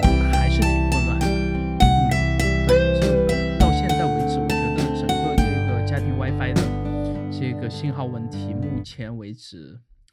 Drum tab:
HH |x-x-x-|x-x-x-|x-x-x-|x-x-x-|
SD |----o-|----o-|----o-|----o-|
BD |o-----|o-----|o-----|o-----|

HH |------|
SD |------|
BD |------|